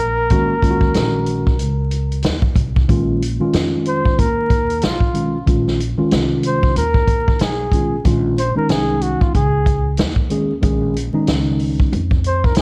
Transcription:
Already playing: upright bass A#1, flugelhorn A#4
0.30 upright bass D#2, tine electric piano D#3 G#3 C#4 F#4, kick, closed hi-hat
0.62 tine electric piano D#3 G#3 C#4 F4, kick, closed hi-hat
0.71 tine electric piano F#4
0.81 kick
0.94 upright bass A#1, snare, closed hi-hat
1.26 closed hi-hat
1.47 kick
1.59 upright bass C#2, closed hi-hat
1.91 closed hi-hat
2.12 closed hi-hat
2.22 upright bass D#2, snare, closed hi-hat
2.42 kick
2.56 upright bass C2, kick, closed hi-hat
2.76 kick
2.89 upright bass A#1, tine electric piano D#3 G#3 C#4 F4, kick, closed hi-hat
3.22 closed hi-hat
3.40 tine electric piano D#3 G#3 C#4 F4, muted upright bass stroke
3.53 upright bass F2, snare, closed hi-hat
3.86 flugelhorn C5, closed hi-hat
4.06 kick
4.18 upright bass D#2, flugelhorn A#4, kick, closed hi-hat
4.50 kick, closed hi-hat
4.70 closed hi-hat
4.81 upright bass B1, flugelhorn F4, snare, closed hi-hat
5.00 kick
5.14 tine electric piano D#3 G#3 C#4 F4, closed hi-hat
5.46 upright bass A#1, tine electric piano D#3 G#3 C#4 F4, kick, closed hi-hat
5.68 snare
5.80 closed hi-hat
5.98 tine electric piano D#3 G#3 C#4 F4, muted upright bass stroke
6.11 upright bass C2, snare, closed hi-hat
6.43 flugelhorn C5, closed hi-hat
6.63 kick
6.76 upright bass D#2, flugelhorn A#4, closed hi-hat
6.95 kick
7.08 kick, closed hi-hat
7.28 kick
7.39 upright bass B1, flugelhorn G#4, snare, closed hi-hat
7.72 tine electric piano D#3 G#3 C#4 F4, kick, closed hi-hat
8.05 upright bass A#1, tine electric piano D#3 G#3 C#4 F4, kick, closed hi-hat
8.38 flugelhorn C5, closed hi-hat
8.56 tine electric piano D#3 G#3 C#4 D#4, flugelhorn A#4, muted upright bass stroke
8.69 upright bass C2, flugelhorn G#4, snare, closed hi-hat
9.02 flugelhorn F#4, closed hi-hat
9.21 flugelhorn F4, muted upright bass stroke, kick
9.35 upright bass C#2, flugelhorn G#4, kick, closed hi-hat
9.66 kick, closed hi-hat
9.97 upright bass D#2, snare, closed hi-hat
10.16 kick
10.30 tine electric piano D#3 G#3 C#4 G#4, closed hi-hat
10.62 upright bass A#1, tine electric piano D#3 G#3 C#4 G#4, kick, closed hi-hat
10.96 closed hi-hat
11.13 tine electric piano D#3 G#3 C#4 D#4, muted upright bass stroke
11.27 upright bass C#2, snare, closed hi-hat
11.59 open hi-hat
11.79 muted upright bass stroke, kick
11.92 upright bass F2, closed hi-hat
12.11 kick
12.24 flugelhorn C5, closed hi-hat
12.44 flugelhorn A#4, kick
12.55 upright bass E2, snare, closed hi-hat

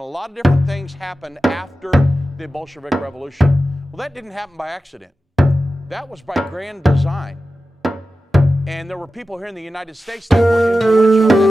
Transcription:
0.45 frame drum, darbuka dum
1.44 darbuka tek, frame drum
1.93 darbuka dum, frame drum
2.92 darbuka tek, frame drum
3.41 frame drum, darbuka dum
4.16 darbuka ka
5.39 frame drum, darbuka dum
6.36 darbuka tek, frame drum
6.86 frame drum, darbuka dum
7.85 darbuka tek, frame drum
8.34 frame drum, darbuka dum
9.09 darbuka ka
10.31 oud A#3, ney A#4, frame drum
10.74 ney A#4
10.81 oud A3, ney A4
11.30 oud G3, ney G4, frame drum

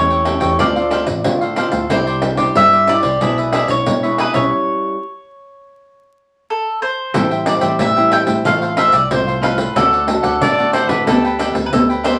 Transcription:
Already playing: fingered electric bass E2, nylon-string guitar E3 A3 C#4 G4, mandolin C#5
0.10 cavaquinho A4 C#5 G5, pandeiro
0.25 nylon-string guitar A3 C#4 G4, cavaquinho E4 A4 C#5 G5, pandeiro
0.40 fingered electric bass E2, cavaquinho A4 C#5 G5, pandeiro
0.59 fingered electric bass D2, nylon-string guitar D3 A3 C4 F4, cavaquinho D4 A4 C5 F5, mandolin D5, pandeiro
0.76 nylon-string guitar A3 C4 F4, cavaquinho A4 C5 F5, pandeiro
0.90 cavaquinho D4 A4 C5 F5, pandeiro
1.06 fingered electric bass A1, muted cavaquinho stroke, pandeiro
1.24 nylon-string guitar A2 A3 C4 F4, fingered electric bass D3, pandeiro
1.41 cavaquinho A4 C5 F5, pandeiro
1.56 nylon-string guitar A3 C4 F4, cavaquinho D4 A4 C5 F5, pandeiro
1.72 fingered electric bass D2, cavaquinho A4 C5 F5, pandeiro
1.89 fingered electric bass C2, nylon-string guitar C3 G3 D4 E4, cavaquinho E4 G4 C5 D5, mandolin C5, pandeiro
2.07 cavaquinho G4 C5 D5, pandeiro
2.22 muted cavaquinho stroke, pandeiro
2.37 nylon-string guitar G3 D4 E4, cavaquinho G4 C5 D5, pandeiro
2.55 fingered electric bass G2, nylon-string guitar G3, mandolin E5, pandeiro
2.72 cavaquinho G4 C5 D5, pandeiro
2.87 nylon-string guitar G3 D4 E4, cavaquinho E4 G4 C5 D5, mandolin D5, pandeiro
3.03 fingered electric bass C2, cavaquinho G4 C5 D5, pandeiro
3.21 fingered electric bass B1, nylon-string guitar B2 G#3 D4 E4, cavaquinho D4 G#4 B4 E5, pandeiro
3.38 cavaquinho G#4 B4 E5, pandeiro
3.53 cavaquinho D4 G#4 B4 E5, pandeiro
3.68 fingered electric bass B1, nylon-string guitar G#3 D4 E4, mandolin C#5, muted cavaquinho stroke, pandeiro
3.86 fingered electric bass B2, nylon-string guitar B2, pandeiro
4.03 nylon-string guitar G#3 D4 E4, cavaquinho G#4 B4 E5, pandeiro
4.18 cavaquinho D4 G#4 B4 E5, mandolin B4, pandeiro
4.33 fingered electric bass B1, nylon-string guitar G3 C#4 E4, cavaquinho G#4 B4 E5, mandolin C#5, pandeiro
6.50 mandolin A4
6.82 mandolin C5
7.14 fingered electric bass A1, nylon-string guitar A2 G3 C4 E4, cavaquinho A4 C5 E5 G5, pandeiro
7.31 cavaquinho C5 E5 G5, pandeiro
7.46 nylon-string guitar G3 C4 E4, mandolin D5, muted cavaquinho stroke, pandeiro
7.61 fingered electric bass A1, cavaquinho C5 E5 G5, pandeiro
7.79 fingered electric bass A2, nylon-string guitar E3, mandolin E5, pandeiro
7.96 nylon-string guitar G3 C4 E4, cavaquinho C5 E5 G5, pandeiro
8.11 cavaquinho A4 C5 E5 G5, mandolin G5, pandeiro
8.27 fingered electric bass A2, cavaquinho C5 E5 G5, pandeiro
8.45 fingered electric bass A1, nylon-string guitar A2 A3 C4 F4, cavaquinho F4 A4 C5 F5, mandolin F5, pandeiro
8.62 cavaquinho A4 C5 F5, pandeiro
8.77 nylon-string guitar A3 C4 F4, cavaquinho F4 A4 C5 F5, mandolin E5, pandeiro
8.92 fingered electric bass C2, mandolin D5, muted cavaquinho stroke, pandeiro
9.10 fingered electric bass C2, nylon-string guitar A2 A3 C4 F4, mandolin C5, pandeiro
9.27 cavaquinho A4 C5 F5, pandeiro
9.42 nylon-string guitar A3 C4 F4, cavaquinho F4 A4 C5 F5, mandolin B4, pandeiro
9.58 cavaquinho A4 C5 F5, pandeiro
9.76 fingered electric bass D2, nylon-string guitar D3 A3 D4 F#4, cavaquinho D4 A4 D5 F#5, mandolin A4, pandeiro
9.93 cavaquinho A4 D5 F#5, pandeiro
10.08 nylon-string guitar A3 D4 F#4, muted cavaquinho stroke, pandeiro
10.23 fingered electric bass D2, cavaquinho A4 D5 F#5, pandeiro
10.41 nylon-string guitar A2, fingered electric bass D3, trumpet D5, pandeiro
10.58 nylon-string guitar A3 D4 F#4, cavaquinho A4 D5 F#5, pandeiro
10.73 cavaquinho D4 A4 D5 F#5, trumpet C5, pandeiro
10.89 fingered electric bass D3, cavaquinho A4 D5 F#5, trumpet B4, pandeiro
11.07 fingered electric bass D2, nylon-string guitar D3 B3 G4 A4, cavaquinho D4 A4 B4 G5, trumpet A4, pandeiro
11.24 cavaquinho A4 B4 G5, pandeiro
11.39 cavaquinho D4 A4 B4 G5, pandeiro
11.54 fingered electric bass D2, muted cavaquinho stroke, pandeiro
11.66 mandolin B4
11.72 fingered electric bass D2, nylon-string guitar D3 B3 G4 A4, mandolin A4, pandeiro
11.89 cavaquinho A4 B4 G5, pandeiro
12.03 nylon-string guitar B3 G4 A4, cavaquinho D4 A4 B4 G5, mandolin C5, pandeiro

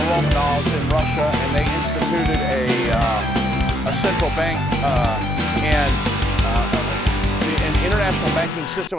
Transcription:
Already playing: picked electric bass E2, distorted electric guitar D4
0.00 distorted electric guitar G2 D3 G3 B3
0.11 picked electric bass D2, distorted electric guitar G2 D3, lead electric guitar A4
0.15 distorted electric guitar G3 B3 D4, snare
0.23 lead electric guitar D5
0.31 picked electric bass E1, overdriven electric guitar E2 B2, distorted electric guitar E3 G3 B3 E4, lead electric guitar B4, kick, open hi-hat, crash
0.47 overdriven electric guitar E2 B2, distorted electric guitar E3 G3 B3 E4, lead electric guitar A4
0.55 lead electric guitar G4
0.64 picked electric bass E1, overdriven electric guitar E2 B2, distorted electric guitar E3 G3 B3 E4, snare, open hi-hat
0.82 picked electric bass E1, overdriven electric guitar E2 B2, distorted electric guitar E3 G3 B3 E4
0.91 kick
0.98 picked electric bass E1, overdriven electric guitar E2 B2, distorted electric guitar E3 G3 B3 E4, lead electric guitar G5, kick, open hi-hat
1.15 picked electric bass D2, overdriven electric guitar E2 B2, distorted electric guitar E3 G3 B3 E4, lead electric guitar A5
1.32 picked electric bass E1, overdriven electric guitar E2 B2, distorted electric guitar E3 G3 B3 E4, snare, open hi-hat
1.48 picked electric bass E1, overdriven electric guitar E2 B2, distorted electric guitar E3 G3 B3 E4, lead electric guitar G5
1.58 kick
1.64 picked electric bass D2, distorted electric guitar D3 F#3 A3 D4, lead electric guitar A5, kick, open hi-hat
1.82 picked electric bass D2, distorted electric guitar D3 F#3 A3 D4, lead electric guitar E5
1.99 picked electric bass D2, distorted electric guitar D3 F#3 A3 D4, lead electric guitar A5, snare, open hi-hat
2.16 picked electric bass D2, distorted electric guitar D3 F#3 A3 D4, lead electric guitar F#5
2.26 kick
2.34 picked electric bass D2, distorted electric guitar D3 F#3 A3 D4, kick, open hi-hat
2.51 distorted electric guitar D3 F#3 A3 D4
2.68 picked electric bass C3, distorted electric guitar D3 F#3 A3 D4, lead electric guitar B4, snare, open hi-hat
2.84 picked electric bass B1, distorted electric guitar D3 F#3 A3 D4, lead electric guitar D5
2.93 kick
3.01 picked electric bass C2, distorted electric guitar C3 G3 C4 E4, lead electric guitar E5, kick, open hi-hat
3.21 distorted electric guitar C3 G3 C4 E4, lead electric guitar G5
3.35 picked electric bass C2, distorted electric guitar C3 G3 C4 E4, lead electric guitar G5, snare, open hi-hat
3.52 picked electric bass C2, distorted electric guitar C3 G3 C4 E4
3.61 kick
3.69 picked electric bass C2, distorted electric guitar C3 G3 C4 E4, kick, open hi-hat
3.85 picked electric bass A1, distorted electric guitar C3 G3 C4 E4, lead electric guitar G5
4.02 picked electric bass A1, distorted electric guitar C3 G3 C4 E4, lead electric guitar A5, snare, open hi-hat
4.18 picked electric bass G1, distorted electric guitar G2 D3 G3 B3 D4, kick
4.23 lead electric guitar G5
4.36 picked electric bass G1, distorted electric guitar G2 D3 G3 B3 D4, lead electric guitar G5, open hi-hat
4.52 picked electric bass G1, distorted electric guitar G2 D3 G3 B3 D4, lead electric guitar A5
4.69 picked electric bass G1, distorted electric guitar G2 D3 G3 B3 D4, lead electric guitar G5, snare, open hi-hat
4.87 picked electric bass G1, distorted electric guitar G2 D3 G3 B3 D4, lead electric guitar G5
4.96 kick
5.03 picked electric bass G1, distorted electric guitar G2 D3 G3 B3 D4, lead electric guitar A5, kick, open hi-hat
5.19 distorted electric guitar G2 D3 G3 B3 D4, lead electric guitar G5
5.37 picked electric bass E2, distorted electric guitar G2 D3 G3 B3 D4, lead electric guitar G5, snare
5.53 picked electric bass G1, distorted electric guitar G2 D3 G3 B3 D4, snare
5.71 picked electric bass G1, distorted electric guitar G2 D3 G3 B3 D4 G4, kick, crash
5.89 kick
6.05 picked electric bass G1, overdriven electric guitar G2 D3 G3, snare, open hi-hat
6.22 picked electric bass G1, overdriven electric guitar G2 D3 G3, kick
6.38 picked electric bass G1, overdriven electric guitar G2 D3 G3, kick, open hi-hat
6.56 kick
6.72 picked electric bass G1, overdriven electric guitar G2 D3 G3, snare, open hi-hat
6.90 distorted electric guitar G2 D3 G3 B3 D4 G4
7.06 picked electric bass G1, distorted electric guitar G2 D3 G3 B3 D4 G4, kick, open hi-hat
7.24 picked electric bass G1, kick
7.40 overdriven electric guitar G2 D3 G3, picked electric bass G2, snare, open hi-hat
7.57 picked electric bass G1, overdriven electric guitar G2 D3 G3, kick
7.74 overdriven electric guitar G2 D3 G3, picked electric bass G2, kick, open hi-hat
7.92 picked electric bass G1, kick
8.08 picked electric bass G1, overdriven electric guitar G2 D3 G3, snare
8.25 picked electric bass D2, distorted electric guitar G2 D3 G3 B3 D4 G4, snare
8.44 overdriven electric guitar E2 B2 E3
8.61 overdriven electric guitar E2 B2 E3
8.78 overdriven electric guitar E2 B2 E3

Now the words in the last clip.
Romanovs in Russia, and they instituted a, um, a central bank uh, and uh, uh, the, an international banking system,